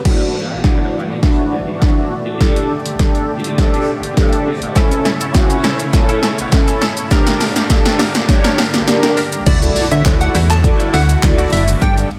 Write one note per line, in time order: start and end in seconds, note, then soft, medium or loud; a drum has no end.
0.05 2.38 E3 medium
0.05 4.72 A3 medium
0.05 0.37 D4 medium
0.05 0.37 E4 medium
0.05 2.38 F#4 medium
0.05 0.37 F#4 loud
0.05 4.72 D5 medium
0.05 kick loud
0.05 snare medium
0.05 crash medium
0.64 0.96 D4 medium
0.64 0.96 E4 medium
0.64 0.96 F#4 medium
0.64 kick loud
0.64 snare medium
1.23 1.55 D4 medium
1.23 1.55 E4 medium
1.23 1.55 F#4 loud
1.23 kick loud
1.23 snare medium
1.82 2.14 D4 medium
1.82 2.14 E4 medium
1.82 2.14 F#4 loud
1.82 kick loud
1.82 snare medium
2.40 4.74 D3 medium
2.40 2.72 D4 medium
2.40 2.73 G4 medium
2.40 4.74 G4 medium
2.40 2.73 A4 loud
2.40 kick loud
2.40 snare medium
2.40 closed hi-hat medium
2.56 closed hi-hat medium
2.86 closed hi-hat medium
2.99 3.31 D4 medium
2.99 3.31 G4 medium
2.99 3.32 A4 medium
2.99 kick loud
2.99 snare medium
2.99 closed hi-hat medium
3.15 closed hi-hat soft
3.44 closed hi-hat medium
3.58 3.90 D4 loud
3.58 3.90 G4 medium
3.58 3.90 A4 loud
3.58 kick loud
3.58 snare medium
3.58 closed hi-hat medium
3.74 closed hi-hat soft
4.03 closed hi-hat medium
4.17 4.49 D4 medium
4.17 4.49 G4 medium
4.17 4.49 A4 loud
4.17 kick loud
4.17 snare medium
4.17 closed hi-hat medium
4.33 closed hi-hat medium
4.62 closed hi-hat medium
4.75 7.09 C#3 medium
4.75 7.09 A3 medium
4.75 4.97 C#4 medium
4.75 5.08 C#4 loud
4.75 7.09 E4 medium
4.75 5.08 E4 medium
4.75 4.98 E4 medium
4.75 5.08 A4 loud
4.75 4.98 A4 medium
4.75 7.09 C#5 medium
4.75 kick loud
4.75 snare medium
4.75 closed hi-hat medium
4.75 shaker medium
4.91 closed hi-hat medium
4.91 shaker medium
5.05 5.20 C#4 medium
5.05 5.20 E4 medium
5.05 5.19 A4 medium
5.05 snare medium
5.05 shaker medium
5.20 5.33 C#4 medium
5.20 5.34 E4 medium
5.20 5.34 A4 medium
5.20 closed hi-hat medium
5.20 shaker medium
5.34 5.67 C#4 medium
5.34 5.67 E4 medium
5.34 5.67 F#4 loud
5.34 muted clean electric guitar stroke soft
5.34 kick loud
5.34 snare medium
5.34 closed hi-hat medium
5.34 shaker medium
5.50 muted clean electric guitar stroke medium
5.50 closed hi-hat medium
5.50 shaker medium
5.64 5.86 C#4 medium
5.64 5.79 E4 medium
5.64 5.78 A4 medium
5.64 snare medium
5.64 shaker medium
5.79 muted clean electric guitar stroke medium
5.79 closed hi-hat medium
5.79 shaker medium
5.93 6.25 C#4 loud
5.93 6.26 E4 medium
5.93 6.26 A4 loud
5.93 muted clean electric guitar stroke soft
5.93 kick loud
5.93 snare medium
5.93 closed hi-hat medium
5.93 shaker medium
6.09 6.21 C#4 medium
6.09 6.22 E4 medium
6.09 6.23 A4 medium
6.09 closed hi-hat medium
6.09 shaker soft
6.23 6.44 C#4 medium
6.23 6.38 E4 medium
6.23 6.37 A4 medium
6.23 snare medium
6.23 shaker soft
6.38 muted clean electric guitar stroke soft
6.38 closed hi-hat medium
6.38 shaker medium
6.52 6.84 C#4 medium
6.52 6.84 E4 medium
6.52 6.85 A4 loud
6.52 muted clean electric guitar stroke soft
6.52 kick loud
6.52 snare medium
6.52 closed hi-hat medium
6.52 shaker medium
6.68 muted clean electric guitar stroke medium
6.68 closed hi-hat medium
6.68 shaker medium
6.81 6.97 C#4 medium
6.81 6.96 E4 loud
6.81 6.96 A4 loud
6.81 snare loud
6.81 shaker soft
6.97 7.10 C#4 medium
6.97 7.11 E4 medium
6.97 7.12 A4 medium
6.97 closed hi-hat medium
6.97 shaker medium
7.11 9.44 D3 medium
7.11 9.44 A#3 medium
7.11 7.33 D4 medium
7.11 7.43 D4 loud
7.11 9.44 D4 medium
7.11 7.43 G4 medium
7.11 9.44 G4 medium
7.11 7.33 G4 loud
7.11 7.43 A#4 loud
7.11 7.33 A#4 loud
7.11 kick loud
7.11 snare loud
7.11 closed hi-hat medium
7.11 shaker medium
7.27 snare loud
7.27 closed hi-hat medium
7.27 shaker medium
7.40 7.56 D4 medium
7.40 7.55 G4 medium
7.40 7.54 A#4 medium
7.40 snare loud
7.40 open hi-hat medium
7.40 shaker medium
7.56 7.68 D4 medium
7.56 7.69 G4 medium
7.56 7.69 A#4 medium
7.56 snare loud
7.56 closed hi-hat medium
7.56 shaker medium
7.70 8.02 D4 medium
7.70 8.02 G4 medium
7.70 8.02 A4 loud
7.70 kick loud
7.70 snare loud
7.70 closed hi-hat medium
7.70 shaker medium
7.85 muted clean electric guitar stroke medium
7.85 snare loud
7.85 closed hi-hat medium
7.85 shaker medium
7.99 8.21 D4 medium
7.99 8.14 G4 medium
7.99 8.13 A#4 loud
7.99 snare loud
7.99 open hi-hat medium
7.99 shaker medium
8.14 muted clean electric guitar stroke soft
8.14 snare loud
8.14 closed hi-hat medium
8.14 shaker medium
8.28 8.61 D4 loud
8.28 8.61 G4 loud
8.28 8.61 C#5 loud
8.28 muted clean electric guitar stroke soft
8.28 kick loud
8.28 snare loud
8.28 closed hi-hat medium
8.28 shaker medium
8.44 8.56 D4 medium
8.44 8.57 G4 medium
8.44 8.58 A#4 medium
8.44 snare loud
8.44 closed hi-hat medium
8.44 shaker medium
8.58 8.80 D4 medium
8.58 8.73 G4 loud
8.58 8.72 A#4 medium
8.58 snare loud
8.58 open hi-hat medium
8.58 shaker soft
8.73 muted clean electric guitar stroke soft
8.73 snare loud
8.73 closed hi-hat medium
8.73 shaker medium
8.87 9.20 D4 loud
8.87 9.20 G4 medium
8.87 9.20 A#4 loud
8.87 muted clean electric guitar stroke soft
8.87 snare loud
8.87 closed hi-hat medium
8.87 shaker medium
9.03 muted clean electric guitar stroke medium
9.03 snare loud
9.03 closed hi-hat medium
9.03 shaker medium
9.17 9.32 D4 medium
9.17 9.32 G4 medium
9.17 9.31 A#4 loud
9.17 open hi-hat medium
9.17 shaker soft
9.32 9.46 D4 medium
9.32 9.47 G4 medium
9.32 9.48 A#4 medium
9.32 closed hi-hat medium
9.32 shaker medium
9.46 9.70 D2 loud
9.46 12.13 D3 medium
9.46 9.73 A3 medium
9.46 12.13 A3 medium
9.46 11.80 E4 medium
9.46 9.74 E4 medium
9.46 11.79 F#4 medium
9.46 9.74 F#4 loud
9.46 9.59 D5 loud
9.46 kick loud
9.46 closed hi-hat medium
9.46 crash loud
9.46 impact medium
9.46 shaker medium
9.62 9.86 E4 medium
9.62 9.86 F#4 medium
9.62 9.86 A4 medium
9.62 9.86 D5 medium
9.62 closed hi-hat medium
9.62 shaker medium
9.76 muted clean electric guitar stroke soft
9.76 open hi-hat medium
9.76 shaker medium
9.91 10.02 D3 loud
9.91 10.04 A3 medium
9.91 10.04 E4 medium
9.91 10.05 F#4 medium
9.91 10.02 E5 medium
9.91 closed hi-hat medium
9.91 shaker medium
10.05 10.28 D2 medium
10.05 10.37 E4 medium
10.05 10.37 F#4 medium
10.05 10.37 A4 medium
10.05 10.38 D5 medium
10.05 muted clean electric guitar stroke soft
10.05 kick loud
10.05 snare medium
10.05 clap loud
10.05 closed hi-hat medium
10.05 shaker medium
10.21 10.32 F#5 medium
10.21 muted clean electric guitar stroke soft
10.21 closed hi-hat medium
10.21 shaker medium
10.34 10.70 E2 loud
10.34 10.56 A3 medium
10.34 10.50 E4 loud
10.34 10.49 F#4 loud
10.34 open hi-hat medium
10.34 shaker medium
10.50 10.61 A5 medium
10.50 muted clean electric guitar stroke soft
10.50 clap medium
10.50 closed hi-hat medium
10.50 shaker medium
10.64 10.96 E4 medium
10.64 10.96 F#4 medium
10.64 10.96 A4 medium
10.64 10.96 D5 loud
10.64 kick loud
10.64 closed hi-hat medium
10.64 shaker medium
10.79 muted clean electric guitar stroke soft
10.79 closed hi-hat medium
10.79 shaker medium
10.93 11.17 D2 loud
10.93 11.15 A3 medium
10.93 11.08 E4 medium
10.93 11.08 F#4 loud
10.93 11.16 F#5 medium
10.93 open hi-hat medium
10.93 shaker soft
11.09 muted clean electric guitar stroke soft
11.09 closed hi-hat medium
11.09 shaker medium
11.23 11.46 D2 medium
11.23 11.63 E4 medium
11.23 11.63 F#4 medium
11.23 11.64 A4 medium
11.23 11.64 D5 loud
11.23 muted clean electric guitar stroke soft
11.23 kick loud
11.23 snare medium
11.23 clap loud
11.23 closed hi-hat medium
11.23 shaker medium
11.38 11.51 A3 medium
11.38 11.51 E4 medium
11.38 11.52 F#4 medium
11.38 closed hi-hat medium
11.38 shaker medium
11.52 11.75 F#1 loud
11.52 11.65 E5 medium
11.52 open hi-hat medium
11.52 shaker soft
11.68 muted clean electric guitar stroke medium
11.68 closed hi-hat medium
11.68 shaker medium
11.81 12.05 G1 loud
11.81 12.13 G3 medium
11.81 12.09 D4 medium
11.81 12.13 G4 medium
11.81 12.09 G4 loud
11.81 12.09 A4 medium
11.81 11.94 G5 loud
11.81 kick loud
11.81 closed hi-hat medium
11.81 shaker medium
11.97 12.13 D4 medium
11.97 12.13 G4 medium
11.97 12.13 A4 medium
11.97 12.13 D5 medium
11.97 closed hi-hat medium
11.97 shaker medium